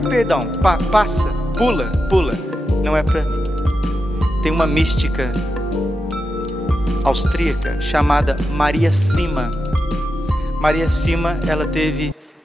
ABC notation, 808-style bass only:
X:1
M:4/4
L:1/16
Q:"Swing 16ths" 1/4=79
K:Dm
V:1 name="808-style bass" clef=bass
F,,,3 D,,,3 D,,,4 D,,,2 z2 G,,,2 | G,,,3 G,,,3 G,,,3 G,,,6- G,,,- | G,,,3 G,,,3 G,,,4 G,,,4 G,,2 | D,,,3 D,,,3 D,,,3 F,,,6- F,,, |]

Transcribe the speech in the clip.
o perdão, pa, passa, pula, pula, não é para mim. Tem uma mística austríaca chamada Maria Sima. Maria Sima, ela teve